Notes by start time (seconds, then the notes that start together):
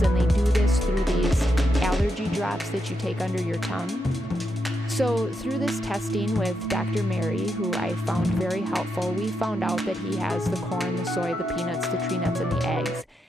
Already playing: B1 E3 B3 D4 E4 A4 E5
0.04 B4, kick, closed hi-hat
0.20 closed hi-hat, low conga
0.30 kick, closed hi-hat
0.38 closed hi-hat
0.46 closed hi-hat, cabasa
0.51 closed hi-hat
0.56 clap, closed hi-hat
0.71 closed hi-hat
0.81 D1, closed hi-hat
0.97 cross-stick, closed hi-hat
1.07 snare, closed hi-hat
1.23 snare, closed hi-hat
1.31 B1, kick, snare, closed hi-hat
1.38 snare
1.41 snare
1.46 snare, closed hi-hat
1.58 snare, clap, closed hi-hat
1.74 snare, closed hi-hat
1.84 D1, closed hi-hat
1.92 snare
2.00 kick, closed hi-hat
2.09 A2 E4 C#6, closed hi-hat
2.25 closed hi-hat, low conga
2.32 closed hi-hat, low conga
2.51 closed hi-hat
2.61 clap, closed hi-hat
2.77 closed hi-hat
2.79 A3, closed hi-hat
2.81 closed hi-hat
2.84 closed hi-hat
2.86 closed hi-hat
2.90 closed hi-hat
2.94 C#4, closed hi-hat
2.98 closed hi-hat
3.02 closed hi-hat
3.20 closed hi-hat
3.28 closed hi-hat
3.38 closed hi-hat
3.54 E4, closed hi-hat
3.63 clap, closed hi-hat
3.79 closed hi-hat
3.89 closed hi-hat
4.05 closed hi-hat, low conga
4.11 closed hi-hat
4.14 closed hi-hat
4.30 closed hi-hat, low conga
4.35 closed hi-hat
4.40 closed hi-hat
4.48 closed hi-hat
4.56 closed hi-hat
4.66 clap, closed hi-hat
4.74 closed hi-hat
4.91 closed hi-hat
5.07 closed hi-hat
5.17 closed hi-hat
5.33 closed hi-hat
5.51 closed hi-hat
5.68 clap, closed hi-hat
5.84 closed hi-hat
5.94 closed hi-hat
6.10 closed hi-hat
6.28 closed hi-hat
6.36 closed hi-hat, low conga
6.45 closed hi-hat
6.61 closed hi-hat
6.71 clap, closed hi-hat
6.88 D4
6.97 closed hi-hat
7.13 closed hi-hat
7.22 closed hi-hat
7.38 closed hi-hat
7.45 closed hi-hat
7.48 closed hi-hat
7.53 closed hi-hat
7.64 closed hi-hat
7.74 clap, closed hi-hat
7.89 closed hi-hat
8.07 closed hi-hat
8.15 closed hi-hat, low conga
8.18 low conga
8.20 low conga
8.22 closed hi-hat, low conga
8.25 low conga
8.29 low conga
8.33 low conga
8.37 closed hi-hat, low conga
8.50 closed hi-hat
8.66 closed hi-hat
8.76 clap, closed hi-hat
9.02 closed hi-hat
9.18 closed hi-hat
9.24 closed hi-hat
9.27 closed hi-hat
9.33 closed hi-hat
9.43 closed hi-hat
9.69 closed hi-hat
9.79 clap, closed hi-hat
9.95 closed hi-hat
10.12 closed hi-hat
10.20 closed hi-hat
10.30 B2 G#4, closed hi-hat
10.46 B3, closed hi-hat, low conga
10.52 closed hi-hat
10.56 closed hi-hat
10.61 closed hi-hat
10.72 A4, closed hi-hat
10.81 clap, closed hi-hat
10.97 closed hi-hat
11.07 F#5, closed hi-hat
11.21 F#4, closed hi-hat
11.33 E5
11.48 closed hi-hat
11.58 closed hi-hat
11.74 closed hi-hat
11.84 E5, clap, closed hi-hat
12.00 closed hi-hat
12.09 closed hi-hat
12.25 closed hi-hat, low conga
12.35 C#5, closed hi-hat
12.44 D5
12.51 C#5, closed hi-hat, low conga
12.61 closed hi-hat
12.77 B4
12.86 clap, closed hi-hat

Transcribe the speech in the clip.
And they do this through these allergy drops that you take under your tongue. So, through this testing with Dr. Mary, who I found very helpful, we found out that he has the corn, the soy, the peanuts, the tree nuts, and the eggs.